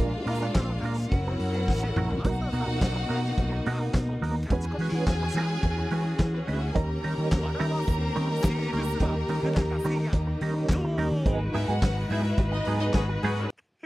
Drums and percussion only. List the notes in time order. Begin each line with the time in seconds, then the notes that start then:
0.27 open hi-hat
0.41 closed hi-hat
0.55 kick, snare, clap, closed hi-hat
0.83 open hi-hat
0.98 snare, closed hi-hat
1.11 kick, closed hi-hat
1.40 open hi-hat
1.54 closed hi-hat
1.68 kick, snare
1.96 mid tom
2.11 floor tom
2.24 kick, closed hi-hat
2.53 open hi-hat
2.81 kick, snare, clap, closed hi-hat
3.10 open hi-hat
3.24 snare
3.38 kick, closed hi-hat
3.66 open hi-hat
3.94 kick, snare, clap, closed hi-hat
4.23 open hi-hat
4.50 kick, closed hi-hat
4.79 open hi-hat
5.07 kick, snare, clap, closed hi-hat
5.35 open hi-hat
5.63 kick, closed hi-hat
5.91 open hi-hat
6.19 kick, snare, clap, closed hi-hat
6.48 open hi-hat
6.75 kick, closed hi-hat
7.04 open hi-hat
7.32 kick, snare, clap, closed hi-hat
7.60 open hi-hat
7.74 snare
7.87 kick, closed hi-hat
8.16 open hi-hat
8.43 kick, snare, clap, closed hi-hat
8.73 open hi-hat
9.00 kick, closed hi-hat
9.28 open hi-hat
9.56 kick, snare, clap, closed hi-hat
9.85 open hi-hat
10.13 kick, closed hi-hat
10.41 open hi-hat
10.69 kick, snare, clap, closed hi-hat
10.98 open hi-hat
11.26 kick, closed hi-hat
11.54 open hi-hat
11.69 closed hi-hat
11.82 kick, snare, clap, closed hi-hat
12.10 open hi-hat
12.24 closed hi-hat
12.38 kick, closed hi-hat
12.65 open hi-hat
12.80 closed hi-hat
12.93 kick, snare, clap, closed hi-hat
13.23 open hi-hat
13.36 closed hi-hat